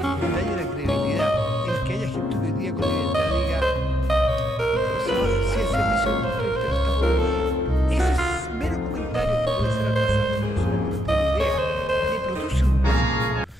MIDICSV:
0, 0, Header, 1, 8, 480
1, 0, Start_track
1, 0, Key_signature, -5, "minor"
1, 0, Tempo, 486224
1, 1318, Time_signature, 4, 2, 24, 8
1, 13269, End_track
2, 0, Start_track
2, 0, Title_t, "Trumpet section"
2, 0, Program_c, 0, 61
2, 12676, Note_on_c, 0, 77, 112
2, 12679, Note_on_c, 0, 73, 109
2, 12680, Note_on_c, 0, 68, 112
2, 12684, Note_on_c, 0, 82, 118
2, 13121, Note_off_c, 0, 77, 0
2, 13123, Note_off_c, 0, 73, 0
2, 13124, Note_off_c, 0, 68, 0
2, 13126, Note_off_c, 0, 82, 0
2, 13176, Note_on_c, 0, 80, 117
2, 13177, Note_on_c, 0, 65, 95
2, 13179, Note_on_c, 0, 73, 96
2, 13180, Note_on_c, 0, 72, 98
2, 13269, Note_off_c, 0, 65, 0
2, 13269, Note_off_c, 0, 72, 0
2, 13269, Note_off_c, 0, 73, 0
2, 13269, Note_off_c, 0, 80, 0
2, 13269, End_track
3, 0, Start_track
3, 0, Title_t, "Alto saxophone"
3, 0, Program_c, 1, 65
3, 32, Note_on_c, 1, 61, 93
3, 130, Note_off_c, 1, 61, 0
3, 872, Note_on_c, 1, 73, 91
3, 1155, Note_off_c, 1, 73, 0
3, 1175, Note_on_c, 1, 75, 113
3, 1354, Note_on_c, 1, 73, 101
3, 1369, Note_off_c, 1, 75, 0
3, 1654, Note_off_c, 1, 73, 0
3, 1659, Note_on_c, 1, 72, 100
3, 1798, Note_off_c, 1, 72, 0
3, 2784, Note_on_c, 1, 73, 104
3, 3070, Note_off_c, 1, 73, 0
3, 3103, Note_on_c, 1, 75, 114
3, 3273, Note_on_c, 1, 73, 100
3, 3287, Note_off_c, 1, 75, 0
3, 3564, Note_off_c, 1, 73, 0
3, 3570, Note_on_c, 1, 72, 110
3, 3662, Note_off_c, 1, 72, 0
3, 4045, Note_on_c, 1, 75, 114
3, 4229, Note_on_c, 1, 73, 101
3, 4244, Note_off_c, 1, 75, 0
3, 4527, Note_off_c, 1, 73, 0
3, 4533, Note_on_c, 1, 70, 106
3, 4706, Note_on_c, 1, 72, 115
3, 4721, Note_off_c, 1, 70, 0
3, 5010, Note_off_c, 1, 72, 0
3, 5016, Note_on_c, 1, 71, 102
3, 5182, Note_on_c, 1, 70, 96
3, 5197, Note_off_c, 1, 71, 0
3, 5485, Note_on_c, 1, 73, 113
3, 5500, Note_off_c, 1, 70, 0
3, 5664, Note_on_c, 1, 77, 116
3, 5679, Note_off_c, 1, 73, 0
3, 5972, Note_off_c, 1, 77, 0
3, 5977, Note_on_c, 1, 73, 101
3, 6159, Note_on_c, 1, 72, 95
3, 6174, Note_off_c, 1, 73, 0
3, 6308, Note_on_c, 1, 70, 94
3, 6323, Note_off_c, 1, 72, 0
3, 6476, Note_on_c, 1, 72, 109
3, 6491, Note_off_c, 1, 70, 0
3, 6633, Note_on_c, 1, 73, 122
3, 6648, Note_off_c, 1, 72, 0
3, 6933, Note_off_c, 1, 73, 0
3, 6939, Note_on_c, 1, 70, 99
3, 7094, Note_on_c, 1, 69, 100
3, 7109, Note_off_c, 1, 70, 0
3, 7407, Note_off_c, 1, 69, 0
3, 7416, Note_on_c, 1, 60, 59
3, 7574, Note_off_c, 1, 60, 0
3, 7585, Note_on_c, 1, 63, 86
3, 7884, Note_off_c, 1, 63, 0
3, 7889, Note_on_c, 1, 66, 107
3, 8033, Note_off_c, 1, 66, 0
3, 8077, Note_on_c, 1, 65, 100
3, 8258, Note_off_c, 1, 65, 0
3, 9029, Note_on_c, 1, 75, 92
3, 9313, Note_off_c, 1, 75, 0
3, 9343, Note_on_c, 1, 73, 109
3, 9515, Note_on_c, 1, 72, 95
3, 9530, Note_off_c, 1, 73, 0
3, 9817, Note_off_c, 1, 72, 0
3, 9827, Note_on_c, 1, 72, 111
3, 10260, Note_off_c, 1, 72, 0
3, 10941, Note_on_c, 1, 75, 111
3, 11228, Note_off_c, 1, 75, 0
3, 11253, Note_on_c, 1, 73, 113
3, 11434, Note_on_c, 1, 72, 100
3, 11449, Note_off_c, 1, 73, 0
3, 11730, Note_off_c, 1, 72, 0
3, 11736, Note_on_c, 1, 72, 106
3, 12173, Note_off_c, 1, 72, 0
3, 13269, End_track
4, 0, Start_track
4, 0, Title_t, "Grand piano"
4, 0, Program_c, 2, 0
4, 199, Note_on_c, 2, 54, 64
4, 204, Note_on_c, 2, 58, 59
4, 209, Note_on_c, 2, 61, 60
4, 212, Note_on_c, 2, 63, 62
4, 217, Note_on_c, 2, 65, 74
4, 342, Note_off_c, 2, 54, 0
4, 344, Note_off_c, 2, 58, 0
4, 347, Note_off_c, 2, 61, 0
4, 348, Note_off_c, 2, 63, 0
4, 351, Note_off_c, 2, 65, 0
4, 834, Note_on_c, 2, 54, 61
4, 837, Note_on_c, 2, 58, 55
4, 841, Note_on_c, 2, 61, 60
4, 845, Note_on_c, 2, 63, 52
4, 849, Note_on_c, 2, 68, 65
4, 1125, Note_off_c, 2, 54, 0
4, 1126, Note_off_c, 2, 58, 0
4, 1129, Note_off_c, 2, 61, 0
4, 1130, Note_off_c, 2, 63, 0
4, 1132, Note_off_c, 2, 68, 0
4, 2109, Note_on_c, 2, 56, 65
4, 2115, Note_on_c, 2, 58, 63
4, 2118, Note_on_c, 2, 60, 60
4, 2123, Note_on_c, 2, 61, 66
4, 2125, Note_on_c, 2, 65, 68
4, 2721, Note_off_c, 2, 56, 0
4, 2724, Note_off_c, 2, 58, 0
4, 2726, Note_off_c, 2, 60, 0
4, 2728, Note_off_c, 2, 61, 0
4, 2730, Note_off_c, 2, 65, 0
4, 2745, Note_on_c, 2, 56, 69
4, 2750, Note_on_c, 2, 58, 63
4, 2758, Note_on_c, 2, 60, 63
4, 2758, Note_on_c, 2, 61, 64
4, 2762, Note_on_c, 2, 65, 74
4, 3041, Note_off_c, 2, 56, 0
4, 3043, Note_off_c, 2, 58, 0
4, 3047, Note_off_c, 2, 60, 0
4, 3047, Note_off_c, 2, 61, 0
4, 3049, Note_off_c, 2, 65, 0
4, 4991, Note_on_c, 2, 54, 62
4, 4997, Note_on_c, 2, 56, 58
4, 5002, Note_on_c, 2, 58, 62
4, 5005, Note_on_c, 2, 61, 55
4, 5010, Note_on_c, 2, 65, 66
4, 5139, Note_off_c, 2, 54, 0
4, 5141, Note_off_c, 2, 56, 0
4, 5144, Note_off_c, 2, 58, 0
4, 5145, Note_off_c, 2, 61, 0
4, 5148, Note_off_c, 2, 65, 0
4, 5959, Note_on_c, 2, 54, 66
4, 5961, Note_on_c, 2, 56, 55
4, 5966, Note_on_c, 2, 58, 61
4, 5971, Note_on_c, 2, 61, 60
4, 5976, Note_on_c, 2, 65, 72
4, 6102, Note_off_c, 2, 54, 0
4, 6104, Note_off_c, 2, 56, 0
4, 6106, Note_off_c, 2, 58, 0
4, 6108, Note_off_c, 2, 61, 0
4, 6111, Note_off_c, 2, 65, 0
4, 6916, Note_on_c, 2, 53, 69
4, 6921, Note_on_c, 2, 60, 67
4, 6922, Note_on_c, 2, 57, 69
4, 6926, Note_on_c, 2, 63, 65
4, 6933, Note_on_c, 2, 65, 80
4, 7525, Note_off_c, 2, 53, 0
4, 7527, Note_off_c, 2, 60, 0
4, 7528, Note_off_c, 2, 57, 0
4, 7530, Note_off_c, 2, 63, 0
4, 7533, Note_off_c, 2, 65, 0
4, 8518, Note_on_c, 2, 53, 63
4, 8525, Note_on_c, 2, 57, 59
4, 8528, Note_on_c, 2, 60, 58
4, 8529, Note_on_c, 2, 63, 59
4, 8536, Note_on_c, 2, 65, 67
4, 8807, Note_off_c, 2, 53, 0
4, 8810, Note_off_c, 2, 57, 0
4, 8812, Note_off_c, 2, 60, 0
4, 8812, Note_off_c, 2, 63, 0
4, 8816, Note_off_c, 2, 65, 0
4, 10432, Note_on_c, 2, 53, 62
4, 10437, Note_on_c, 2, 58, 55
4, 10440, Note_on_c, 2, 60, 60
4, 10446, Note_on_c, 2, 68, 74
4, 10447, Note_on_c, 2, 61, 56
4, 10723, Note_off_c, 2, 53, 0
4, 10726, Note_off_c, 2, 58, 0
4, 10727, Note_off_c, 2, 60, 0
4, 10730, Note_off_c, 2, 61, 0
4, 10730, Note_off_c, 2, 68, 0
4, 12676, Note_on_c, 2, 53, 74
4, 12676, Note_on_c, 2, 58, 59
4, 12683, Note_on_c, 2, 60, 65
4, 12686, Note_on_c, 2, 61, 60
4, 12689, Note_on_c, 2, 68, 73
4, 12818, Note_off_c, 2, 53, 0
4, 12819, Note_off_c, 2, 58, 0
4, 12822, Note_off_c, 2, 60, 0
4, 12824, Note_off_c, 2, 61, 0
4, 12825, Note_off_c, 2, 68, 0
4, 13269, End_track
5, 0, Start_track
5, 0, Title_t, "Saxophone section"
5, 0, Program_c, 3, 65
5, 201, Note_on_c, 3, 51, 110
5, 201, Note_on_c, 3, 65, 126
5, 204, Note_on_c, 3, 54, 104
5, 207, Note_on_c, 3, 61, 106
5, 807, Note_off_c, 3, 51, 0
5, 807, Note_off_c, 3, 65, 0
5, 808, Note_off_c, 3, 54, 0
5, 810, Note_off_c, 3, 61, 0
5, 4995, Note_on_c, 3, 54, 81
5, 4997, Note_on_c, 3, 49, 91
5, 4998, Note_on_c, 3, 58, 85
5, 4998, Note_on_c, 3, 65, 105
5, 5604, Note_off_c, 3, 54, 0
5, 5605, Note_off_c, 3, 49, 0
5, 5606, Note_off_c, 3, 58, 0
5, 5606, Note_off_c, 3, 65, 0
5, 6918, Note_on_c, 3, 65, 98
5, 6920, Note_on_c, 3, 51, 88
5, 6923, Note_on_c, 3, 57, 88
5, 6924, Note_on_c, 3, 60, 88
5, 7526, Note_off_c, 3, 65, 0
5, 7527, Note_off_c, 3, 51, 0
5, 7529, Note_off_c, 3, 57, 0
5, 7529, Note_off_c, 3, 60, 0
5, 7876, Note_on_c, 3, 57, 93
5, 7877, Note_on_c, 3, 65, 106
5, 7878, Note_on_c, 3, 60, 94
5, 7880, Note_on_c, 3, 51, 102
5, 7984, Note_off_c, 3, 57, 0
5, 7985, Note_off_c, 3, 65, 0
5, 7986, Note_off_c, 3, 60, 0
5, 7987, Note_off_c, 3, 51, 0
5, 8842, Note_on_c, 3, 49, 95
5, 8844, Note_on_c, 3, 58, 91
5, 8845, Note_on_c, 3, 60, 80
5, 8846, Note_on_c, 3, 63, 109
5, 9447, Note_off_c, 3, 49, 0
5, 9448, Note_off_c, 3, 58, 0
5, 9449, Note_off_c, 3, 60, 0
5, 9450, Note_off_c, 3, 63, 0
5, 10284, Note_on_c, 3, 58, 91
5, 10285, Note_on_c, 3, 60, 87
5, 10290, Note_on_c, 3, 49, 89
5, 10292, Note_on_c, 3, 68, 103
5, 10888, Note_off_c, 3, 58, 0
5, 10888, Note_off_c, 3, 60, 0
5, 10891, Note_off_c, 3, 49, 0
5, 10892, Note_off_c, 3, 68, 0
5, 11237, Note_on_c, 3, 58, 82
5, 11237, Note_on_c, 3, 68, 103
5, 11239, Note_on_c, 3, 49, 93
5, 11243, Note_on_c, 3, 60, 80
5, 11844, Note_off_c, 3, 58, 0
5, 11844, Note_off_c, 3, 68, 0
5, 11845, Note_off_c, 3, 49, 0
5, 11846, Note_off_c, 3, 60, 0
5, 12192, Note_on_c, 3, 57, 90
5, 12192, Note_on_c, 3, 63, 104
5, 12194, Note_on_c, 3, 51, 97
5, 12195, Note_on_c, 3, 60, 89
5, 12301, Note_off_c, 3, 57, 0
5, 12301, Note_off_c, 3, 63, 0
5, 12302, Note_off_c, 3, 51, 0
5, 12303, Note_off_c, 3, 60, 0
5, 13269, End_track
6, 0, Start_track
6, 0, Title_t, "Trombone section"
6, 0, Program_c, 4, 61
6, 12676, Note_on_c, 4, 49, 103
6, 12676, Note_on_c, 4, 58, 101
6, 12678, Note_on_c, 4, 53, 101
6, 13121, Note_off_c, 4, 58, 0
6, 13122, Note_off_c, 4, 49, 0
6, 13123, Note_off_c, 4, 53, 0
6, 13150, Note_on_c, 4, 49, 92
6, 13155, Note_on_c, 4, 53, 91
6, 13155, Note_on_c, 4, 56, 87
6, 13269, Note_off_c, 4, 49, 0
6, 13269, Note_off_c, 4, 53, 0
6, 13269, Note_off_c, 4, 56, 0
6, 13269, End_track
7, 0, Start_track
7, 0, Title_t, "Upright bass"
7, 0, Program_c, 5, 32
7, 0, Note_on_c, 5, 41, 104
7, 343, Note_off_c, 5, 41, 0
7, 353, Note_on_c, 5, 42, 96
7, 821, Note_off_c, 5, 42, 0
7, 830, Note_on_c, 5, 44, 98
7, 1300, Note_off_c, 5, 44, 0
7, 1316, Note_on_c, 5, 46, 83
7, 1783, Note_off_c, 5, 46, 0
7, 1795, Note_on_c, 5, 48, 102
7, 2262, Note_off_c, 5, 48, 0
7, 2269, Note_on_c, 5, 44, 88
7, 2739, Note_off_c, 5, 44, 0
7, 2749, Note_on_c, 5, 41, 101
7, 3219, Note_off_c, 5, 41, 0
7, 3225, Note_on_c, 5, 37, 91
7, 3697, Note_off_c, 5, 37, 0
7, 3708, Note_on_c, 5, 36, 99
7, 4179, Note_off_c, 5, 36, 0
7, 4189, Note_on_c, 5, 34, 85
7, 4492, Note_off_c, 5, 34, 0
7, 4668, Note_on_c, 5, 32, 93
7, 5139, Note_off_c, 5, 32, 0
7, 5146, Note_on_c, 5, 30, 94
7, 5618, Note_off_c, 5, 30, 0
7, 5628, Note_on_c, 5, 32, 107
7, 6099, Note_off_c, 5, 32, 0
7, 6108, Note_on_c, 5, 34, 88
7, 6579, Note_off_c, 5, 34, 0
7, 6593, Note_on_c, 5, 37, 98
7, 7061, Note_off_c, 5, 37, 0
7, 7076, Note_on_c, 5, 41, 91
7, 7543, Note_off_c, 5, 41, 0
7, 7557, Note_on_c, 5, 36, 99
7, 8023, Note_off_c, 5, 36, 0
7, 8036, Note_on_c, 5, 39, 90
7, 8503, Note_off_c, 5, 39, 0
7, 8517, Note_on_c, 5, 41, 99
7, 8983, Note_off_c, 5, 41, 0
7, 8992, Note_on_c, 5, 46, 93
7, 9460, Note_off_c, 5, 46, 0
7, 9468, Note_on_c, 5, 45, 110
7, 9938, Note_off_c, 5, 45, 0
7, 9955, Note_on_c, 5, 44, 97
7, 10421, Note_off_c, 5, 44, 0
7, 10427, Note_on_c, 5, 41, 109
7, 10897, Note_off_c, 5, 41, 0
7, 10908, Note_on_c, 5, 37, 95
7, 11377, Note_off_c, 5, 37, 0
7, 11388, Note_on_c, 5, 39, 110
7, 11857, Note_off_c, 5, 39, 0
7, 11873, Note_on_c, 5, 41, 92
7, 12339, Note_off_c, 5, 41, 0
7, 12348, Note_on_c, 5, 36, 108
7, 12816, Note_off_c, 5, 36, 0
7, 12833, Note_on_c, 5, 34, 94
7, 13132, Note_off_c, 5, 34, 0
7, 13269, End_track
8, 0, Start_track
8, 0, Title_t, "Muted upright bass strokes"
8, 4516, Note_on_c, 9, 29, 42
8, 4615, Note_off_c, 9, 29, 0
8, 13155, Note_on_c, 9, 29, 44
8, 13253, Note_off_c, 9, 29, 0
8, 13269, End_track
0, 0, End_of_file